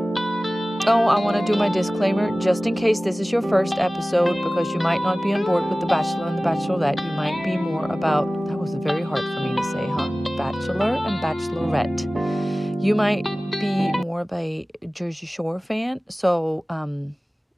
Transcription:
Already playing: tine electric piano F3 A3 D4 A4
0.17 clean electric guitar B4
0.44 clean electric guitar A4
0.80 clean electric guitar G4
1.17 clean electric guitar F4
1.24 tine electric piano F3 A3 D4 B4
1.51 tine electric piano F3 A3 D4 C5, clean electric guitar A4
2.06 tine electric piano F3 A3 D4 G4
3.42 tine electric piano E3 G3 C4 G4
3.72 clean electric guitar G4
4.24 tine electric piano E3 G3 C4 E4, clean electric guitar C5
4.80 clean electric guitar B4
5.35 clean electric guitar A4
5.60 tine electric piano E3 G3 C4 G4
5.88 tine electric piano E3 G3 C4 G4, clean electric guitar G4
6.42 tine electric piano D3 G3 C4 D4
6.49 tine electric piano E3
6.98 clean electric guitar G4
7.26 clean electric guitar E4
7.78 tine electric piano E3 G3 C4 G4
8.05 tine electric piano E3 G3 B3 G4
8.89 clean electric guitar G4
9.17 clean electric guitar G4
9.42 tine electric piano E3 G3 B3 G4
9.58 clean electric guitar B4
9.97 tine electric piano F2 D3 A3 C4 F4, clean electric guitar C5
10.26 clean electric guitar C5
10.53 clean electric guitar B4
10.81 clean electric guitar A4
11.08 clean electric guitar F4
11.60 tine electric piano F2 D3 A3 C4 E4
11.68 tine electric piano F4
12.15 tine electric piano D3 G3 B3 F4
13.26 clean electric guitar G4
13.53 clean electric guitar G4
13.79 tine electric piano D3 G3 B3 E4
13.94 clean electric guitar B4

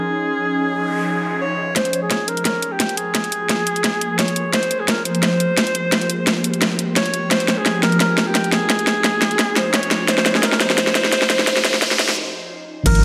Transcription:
Already playing: ambient pad F3 C#4 D#4 C6, alto saxophone G#4
0.37 noise sweep
1.41 alto saxophone C#5
1.76 ambient pad F3 A#3 G#4 C6, alto saxophone C5, kick, snare, closed hi-hat
1.85 closed hi-hat
1.93 closed hi-hat
2.02 alto saxophone G#4
2.11 kick, snare, closed hi-hat
2.28 alto saxophone A#4, closed hi-hat
2.37 closed hi-hat
2.45 alto saxophone A#4, kick, snare, closed hi-hat
2.62 closed hi-hat
2.72 alto saxophone G4
2.80 kick, snare, closed hi-hat
2.89 closed hi-hat
2.97 alto saxophone G#4, closed hi-hat
3.15 kick, snare, closed hi-hat
3.24 closed hi-hat
3.32 closed hi-hat
3.49 kick, snare, closed hi-hat
3.67 closed hi-hat
3.76 closed hi-hat
3.84 kick, snare, closed hi-hat
4.01 closed hi-hat
4.19 alto saxophone C#5, kick, snare, closed hi-hat
4.28 closed hi-hat
4.36 closed hi-hat
4.53 alto saxophone C5, kick, snare, closed hi-hat
4.63 closed hi-hat
4.71 closed hi-hat
4.80 alto saxophone G#4
4.88 alto saxophone A#4, kick, snare, closed hi-hat
5.05 alto saxophone C5, closed hi-hat
5.15 closed hi-hat
5.23 ambient pad G4, kick, snare, closed hi-hat
5.40 closed hi-hat
5.57 kick, snare, closed hi-hat
5.67 closed hi-hat
5.75 closed hi-hat
5.92 kick, snare, closed hi-hat
6.02 closed hi-hat
6.10 closed hi-hat
6.27 kick, snare, closed hi-hat
6.44 closed hi-hat
6.54 closed hi-hat
6.62 kick, snare, closed hi-hat
6.79 closed hi-hat
6.96 alto saxophone C#5, kick, snare, closed hi-hat
7.06 closed hi-hat
7.14 closed hi-hat
7.31 alto saxophone C5, kick, snare, closed hi-hat, riser
7.40 closed hi-hat
7.48 snare, closed hi-hat
7.57 alto saxophone G#4
7.66 kick, snare, closed hi-hat
7.83 alto saxophone A#4, snare, closed hi-hat
7.92 closed hi-hat
8.00 alto saxophone A#4, kick, snare, closed hi-hat
8.18 snare, closed hi-hat
8.27 alto saxophone G4
8.35 kick, snare, closed hi-hat
8.44 closed hi-hat
8.52 alto saxophone G#4, snare, closed hi-hat
8.69 ambient pad C#4 D#4, kick, snare, closed hi-hat
8.79 closed hi-hat
8.87 snare, closed hi-hat
9.04 kick, snare, closed hi-hat
9.22 snare, closed hi-hat
9.31 closed hi-hat
9.39 kick, snare, closed hi-hat
9.56 alto saxophone C5, snare, closed hi-hat
9.74 alto saxophone C#5, kick, snare, closed hi-hat
9.83 closed hi-hat
9.91 snare, closed hi-hat
10.08 alto saxophone C5, kick, snare, closed hi-hat
10.18 snare, closed hi-hat
10.26 snare, closed hi-hat
10.35 alto saxophone G#4, snare
10.43 alto saxophone A#4, kick, snare, closed hi-hat
10.52 snare
10.60 alto saxophone C5, snare, closed hi-hat
10.70 snare, closed hi-hat
10.78 kick, snare, closed hi-hat
10.87 snare
10.95 snare, closed hi-hat
11.04 snare
11.12 kick, snare, closed hi-hat
11.22 snare, closed hi-hat
11.30 snare, closed hi-hat
11.39 snare
11.47 kick, snare, closed hi-hat
11.56 snare, closed hi-hat
11.65 snare, closed hi-hat
11.74 snare
11.82 kick, snare, closed hi-hat
11.91 snare
11.99 snare, closed hi-hat
12.09 snare, closed hi-hat
12.86 sub bass G#1, ambient pad F3 C4, alto saxophone A#4, kick, closed hi-hat, crash, impact
12.95 closed hi-hat

